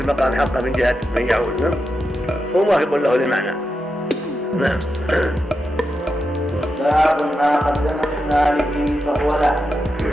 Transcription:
Already playing: D3 A3 F#4 B4
0.02 kick, closed hi-hat
0.04 closed hi-hat
0.18 G#1 D#3 G#3, cross-stick, closed hi-hat
0.32 closed hi-hat
0.46 kick, closed hi-hat
0.60 closed hi-hat
0.74 kick, cross-stick, closed hi-hat
0.88 closed hi-hat
1.02 G#1, kick, closed hi-hat
1.16 cross-stick, closed hi-hat
1.30 kick, cross-stick, closed hi-hat
1.44 closed hi-hat
1.58 D#2, closed hi-hat
1.73 B1, kick, cross-stick, closed hi-hat
1.87 closed hi-hat
2.01 kick, closed hi-hat
2.05 kick
2.10 kick
2.15 F#1, kick, closed hi-hat
2.19 kick
2.24 kick
2.29 kick, cross-stick, closed hi-hat
2.31 cross-stick
2.33 cross-stick
2.36 cross-stick
2.38 cross-stick
2.40 E3 G#3 F#4, cross-stick
4.11 snare
4.25 high tom
4.53 mid tom
4.60 mid tom
4.67 D2 F3 D4 A4 C5, kick, closed hi-hat, mid tom
4.74 kick, mid tom
4.81 closed hi-hat, shaker
4.95 closed hi-hat
5.09 cross-stick, closed hi-hat
5.23 closed hi-hat
5.37 kick, closed hi-hat
5.51 D2, kick, cross-stick, closed hi-hat
5.65 closed hi-hat
5.79 cross-stick, closed hi-hat
5.93 closed hi-hat
5.97 closed hi-hat
6.00 closed hi-hat
6.04 A1, cross-stick, closed hi-hat
6.07 closed hi-hat
6.14 closed hi-hat
6.18 F2, closed hi-hat
6.21 closed hi-hat
6.35 closed hi-hat
6.49 kick, closed hi-hat
6.51 kick
6.54 kick
6.56 kick
6.58 kick
6.61 C2, kick, cross-stick, closed hi-hat
6.77 closed hi-hat
6.91 F#3 B4, kick, closed hi-hat
7.05 cross-stick, closed hi-hat
7.19 closed hi-hat
7.33 closed hi-hat
7.47 closed hi-hat
7.54 cross-stick
7.61 kick, closed hi-hat
7.75 B1, kick, closed hi-hat
7.89 closed hi-hat
8.03 F#1, cross-stick, closed hi-hat
8.17 cross-stick, closed hi-hat
8.31 A1, kick, closed hi-hat, shaker
8.45 closed hi-hat
8.59 F#1, cross-stick, closed hi-hat
8.73 closed hi-hat
8.87 kick, closed hi-hat
9.01 closed hi-hat
9.15 G#1 F#3 D#4 G#4, kick, cross-stick, closed hi-hat
9.29 closed hi-hat, shaker
9.32 closed hi-hat
9.34 closed hi-hat
9.36 closed hi-hat
9.39 closed hi-hat
9.41 closed hi-hat
9.43 closed hi-hat
9.57 closed hi-hat
9.72 cross-stick, closed hi-hat
9.86 kick, closed hi-hat
9.99 G#1, kick, closed hi-hat

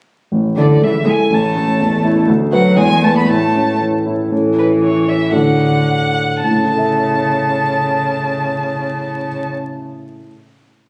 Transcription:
0.32 A1
0.56 D3 E4 A4 D5
0.82 C#2 E3 E5
1.05 G#3 E4 A4
1.09 G#5
1.30 A1 A3 A5
1.55 C#4
1.79 E2
2.03 E4
2.28 D2
2.52 F#3 F#4 B4 F#5
2.76 E2 G#3 G#5
3.02 A3 E4 B4 A5
3.16 B3 B5
3.28 A2 A3 A5
3.55 C#4
3.81 E3
4.06 E4
4.30 A2 E3 C#4 E4 A4
4.59 B4
4.83 C#5
5.09 E5
5.32 A2 D3 D4 F#4 A4 F#5
6.42 A2 C#3 A5
6.50 A3
6.57 C#4
6.64 E4
6.71 A4
6.78 E5

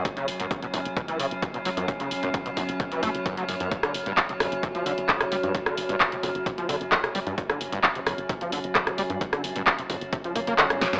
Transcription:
Already playing: F#3 C#4
0.05 kick, closed hi-hat
0.17 F#1 C#3, closed hi-hat
0.28 F#1, open hi-hat
0.40 F#1 F#2, closed hi-hat
0.51 F#2, kick, closed hi-hat
0.62 F#1 B2, closed hi-hat
0.74 F#1 E2, kick, open hi-hat
0.85 F#1, closed hi-hat
0.97 B2, kick, closed hi-hat
1.08 F#1 E3, closed hi-hat
1.19 F#1 C#3, open hi-hat
1.31 F#1, closed hi-hat
1.42 F#2, kick, closed hi-hat
1.54 B2, closed hi-hat
1.65 F#1 F#3, open hi-hat
1.77 F#2, closed hi-hat
1.88 F#2, kick, closed hi-hat
2.00 F#1 C#3, closed hi-hat
2.11 F#1, open hi-hat
2.23 F#1 F#2, closed hi-hat
2.34 F#2, kick, closed hi-hat
2.46 F#1 B2, closed hi-hat
2.57 F#1 E2, kick, open hi-hat
2.69 F#1, closed hi-hat
2.80 B2, kick, closed hi-hat
2.92 F#1 E3, closed hi-hat
3.03 F#2 A3, kick, open hi-hat
3.14 F#1, closed hi-hat
3.26 F#2, kick, closed hi-hat
3.37 F#3, closed hi-hat
3.48 F#1 F#2, open hi-hat
3.60 F#2, closed hi-hat
3.71 G2, kick, closed hi-hat
3.83 G1 D3, cross-stick, closed hi-hat
3.94 G1, open hi-hat
4.06 G1 G2, closed hi-hat
4.17 G2, kick, clap, closed hi-hat
4.29 G1 C3, closed hi-hat
4.40 G1 F2, kick, cross-stick, open hi-hat
4.52 G1, closed hi-hat
4.63 C3, kick, closed hi-hat
4.75 G1 F3, closed hi-hat
4.86 G1 D3, open hi-hat
4.98 G1, closed hi-hat
5.09 G2, kick, cross-stick, clap, closed hi-hat
5.21 C3, cross-stick, closed hi-hat
5.32 G1 G3, open hi-hat
5.43 G2, closed hi-hat
5.55 G2, kick, closed hi-hat
5.66 G1 D3, cross-stick, closed hi-hat
5.78 G1, open hi-hat
5.89 G1 G2, closed hi-hat
6.00 G2, kick, clap, closed hi-hat
6.12 G1 C3, closed hi-hat
6.23 G1 F2, kick, open hi-hat
6.35 G1, closed hi-hat
6.46 C3, kick, closed hi-hat
6.58 G1 F3, closed hi-hat
6.69 G1 D3, kick, open hi-hat
6.81 G1, closed hi-hat
6.92 G2, kick, cross-stick, clap, closed hi-hat
7.04 C3, cross-stick, closed hi-hat
7.15 G1 G3, open hi-hat
7.27 G2, closed hi-hat
7.38 G2, kick, closed hi-hat
7.50 G1 D3, cross-stick, closed hi-hat
7.61 G1, open hi-hat
7.72 G1 G2, closed hi-hat
7.84 G2, kick, clap, closed hi-hat
7.95 G1 C3, closed hi-hat
8.06 G1 F2, kick, cross-stick, open hi-hat
8.18 G1, closed hi-hat
8.29 C3, kick, closed hi-hat
8.41 G1 F3, closed hi-hat
8.52 G1 D3, open hi-hat
8.64 G1, closed hi-hat
8.75 G2, kick, cross-stick, clap, closed hi-hat
8.87 C3, cross-stick, closed hi-hat
8.98 G1 G3, open hi-hat
9.10 G2, closed hi-hat
9.21 G2, kick, closed hi-hat
9.33 G1 D3, cross-stick, closed hi-hat
9.44 G1, open hi-hat
9.56 G1 G2, closed hi-hat
9.67 G2, kick, clap, closed hi-hat
9.79 G1 C3, closed hi-hat
9.90 G1 F2, kick, open hi-hat
10.01 G1, closed hi-hat
10.13 C3, kick, closed hi-hat
10.24 G1 F3, closed hi-hat
10.35 G1 A#3, kick, open hi-hat
10.47 G1 A#3, closed hi-hat
10.58 D3, cross-stick, clap, closed hi-hat
10.70 G1, cross-stick, closed hi-hat
10.81 F1 A#3, snare, open hi-hat
10.93 G2, snare, closed hi-hat

